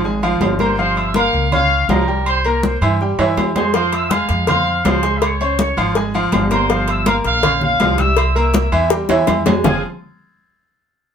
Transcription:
Already playing: G#1
0.04 G#3 G#4 G#5, high conga
0.23 F3 F4 F5, high conga, low agogo
0.41 G1, high conga, low timbale, low agogo
0.59 A#3 A#4 C5 A#5 C6, high conga, low agogo
0.77 F3 F4 C5 F5 C6, high conga
0.96 E5 E6, high conga, low agogo
1.14 A#3 A#4 F5 A#5, high conga, low timbale, low agogo
1.33 C#2, high conga
1.52 C#4 C#5 F5 C#6, high conga, low conga, low agogo
1.71 high conga
1.89 C2 F3 F4 A#4 F5 A#5, high conga, low timbale, low agogo
2.07 G3 G4 G5
2.26 C5 C6, high conga, low agogo
2.44 A#3 A#4 A#5, high conga, low agogo
2.63 C5 C6, high conga, low timbale
2.81 G2 E3 E4 E5, high conga, low agogo
3.01 G3 G4 G5, high conga
3.18 G2 E3 E4 E5, high conga, high timbale, low agogo
3.37 F2, high conga, low timbale, low agogo
3.55 G#3 G#4 C5 G#5 C6, high conga, low timbale, low agogo
3.74 F3 F4 C5 F5 C6, cowbell, high conga
3.92 E5 E6, cowbell, high conga, low agogo
4.11 G#3 G#4 F5 G#5, cowbell, high conga, low timbale, low agogo
4.29 F2, cowbell, high conga
4.47 C4 C5 F5 C6, cowbell, high conga, low conga, low agogo
4.67 high conga
4.85 C#2 F3 F4 C5 F5 C6, cowbell, high conga, low timbale, low agogo
5.03 G#3 G#4 G#5, cowbell
5.17 E5
5.22 C#5 C#6, cowbell, high conga, low agogo
5.41 C#4 C5 C#5 C6 C#6, high conga, low agogo
5.59 C#5 C#6, cowbell, high conga, low timbale
5.77 G#1 F3 F4 F5, high conga, low agogo
5.95 G#3 G#4 G#5, cowbell, high conga
6.14 F3 F4 F5, high conga, low agogo
6.32 G1, cowbell, high conga, low timbale, low agogo
6.51 A#3 A#4 C5 A#5 C6, cowbell, high conga, low agogo
6.70 F3 F4 C5 F5 C6, cowbell, high conga
6.88 E5 E6, cowbell, high conga, low agogo
7.06 A#3 A#4 F5 A#5, cowbell, high conga, low timbale, low agogo
7.24 A#1 F5, cowbell, high conga
7.43 C#4 C#5 C#6, cowbell, high conga, low conga, low agogo
7.61 F5, high conga, low conga
7.80 C2 F3 F4 F5, cowbell, high conga, low timbale, low agogo
7.98 G3 G4 E5 G5 E6, cowbell, high conga
8.17 cowbell, high conga, low agogo
8.35 A#3 A#4 E5 A#5 E6, high conga, low agogo
8.54 E5 E6, cowbell, high conga, low timbale
8.72 E2 E3 E4 E5, high conga, low agogo
8.90 G3 G4 G5, cowbell, high bongo, high conga
9.09 E2 E3 E4 E5, high bongo, high conga, high timbale, low agogo
9.27 F2, cowbell, low bongo, high conga, low timbale, low agogo
9.46 G#3 G#4 G#5, cowbell, low bongo, high conga, low timbale, low agogo
9.64 F1 F3 C4 F4 G#4 C5 F5 G#5, low bongo, low conga, low timbale

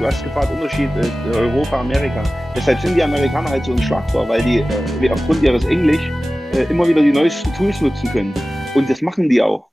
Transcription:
Already playing: E3 B3 G#4 B4 F#5
0.11 D2 D3 A3 E5, kick, closed hi-hat
0.26 E1 E2 B2
0.42 kick, closed hi-hat
0.72 G1 G2 D3 G3, closed hi-hat
1.02 D2 D3 A3 D4 D#5, snare, closed hi-hat
1.33 E1 E2 B2 E3, closed hi-hat
1.62 G1 G2 D3 G3, closed hi-hat
1.94 E1 E2 B2 E3 E5, kick, closed hi-hat
2.25 E1 E2 B2, kick, closed hi-hat
2.55 G1 G2 D3 G3 G4 D5 G5, closed hi-hat
2.86 F#5, snare, closed hi-hat
3.16 E1 E2 B2 E3 B3 G#4 B4, closed hi-hat
3.31 E1 E2 B2
3.46 E1 E2 B2, closed hi-hat
3.77 D2 D3 A3 E5, kick, closed hi-hat
3.93 E1 E2 B2
4.08 kick, closed hi-hat
4.38 G1 G2 D3 G3, closed hi-hat
4.69 D2 D3 A3 D4, snare
4.86 snare
5.00 E1 E2 B2 E3
5.16 snare
5.30 G1 G2 D3 G3, snare
5.46 kick
5.61 E1 E2 E3 B3 G#4 B4, kick, closed hi-hat
5.93 closed hi-hat
6.22 B3 C#5, closed hi-hat
6.51 B1 G#3 D#5, snare, closed hi-hat
6.83 B3, closed hi-hat
7.14 G#3 E5, closed hi-hat
7.45 G1 G2 G3 D4 G5, kick, closed hi-hat
7.75 closed hi-hat
8.05 B3 F#5, closed hi-hat
8.35 D2 G3 G5, snare, closed hi-hat
8.65 B3, closed hi-hat

